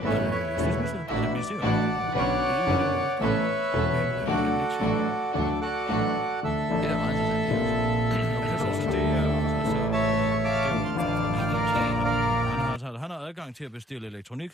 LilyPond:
<<
  \new Staff \with { instrumentName = "Bandoneon" } { \time 4/4 \key d \major \tempo 4 = 113 << { e''8 cis''4 b'8 e''8 d''8 a''8. r16 | fis''2 e''2 | d''2 fis''8 <d'' fis''>4. | \key d \minor e''1~ |
e''2~ e''8 a''8. cis'''16 d'''8~ | d'''16 c'''16 a''8. g''16 f''8. d''16 f''8. g''16 f''16 r16 | } \\ { <b' cis''>8 e'4. r4 <d'' fis''>4 | <cis'' d''>2 <b' cis''>2 | <fis' a'>2 <a' d''>8 <fis' a'>4. | a'1~ |
a'2~ a'8 <cis'' e''>4 <f'' a''>8~ | <f'' a''>8 <d'' f''>4 <bes' d''>4 <bes' d''>4. | } >> }
  \new Staff \with { instrumentName = "String section" } { \time 4/4 \key d \major <b cis' a'>8 r8 <b cis' a'>8 r8 <d' e' fis'>8 r8 <d' e' fis'>8 r8 | <cis' d' b'>8 r8 <cis' d' b'>8 r8 <b cis' a'>8 r8 <b cis' a'>8 r8 | <a d' fis'>8 r8 <a d' fis'>8 r8 <a d' fis'>8 r8 <a d' fis'>8 r8 | \key d \minor r1 |
r1 | r1 | }
  \new Staff \with { instrumentName = "Grand piano" } { \clef bass \time 4/4 \key d \major <a,, a, cis a b e'>8 r8 <e,, e, cis a b e'>8 r8 <a,, a, e a d' fis'>8 r8 <a,, a, e a d' fis'>8 r32 gis,,32 a,,32 bes,,32 | <b,, b, d b cis' fis'>8 r8 <fis,, fis, d b cis' fis'>8 r8 <a,, a, e b cis' a'>8 r8 <e,, e, e b cis' a'>8 r32 b,,32 c,32 cis,32 | <d, d fis a d' a'>8 r8 <a,, a, fis a d' a'>8 r8 <d, d fis a d' a'>8 r8 <a,, a, fis a d' a'>8 r8 | \key d \minor <d, d f a d' a'>8 <a,, a, f a d' a'>4. <bes,, bes, c f bes f'>2 |
<g,, g, d g bes g'>8 <d, d g bes g'>4. <a,, a, cis e a e'>2 | <a,, a, d f a f'>8 <a,, a, d f a f'>4. <bes,, bes, d f bes f'>2 | }
  \new Staff \with { instrumentName = "Double bass" } { \clef bass \time 4/4 \key d \major a,,8 r8 e,,8 r8 a,,8 r8 a,,8 a,,8 | b,,8 r8 fis,,8 r8 a,,8 r8 e,,8 c,8 | d,8 r8 a,,8 r8 d,8 r8 a,,8 r8 | \key d \minor d,8 a,,4. bes,,2 |
g,,8 d,4. a,,2 | a,,8 a,,4. bes,,2 | }
>>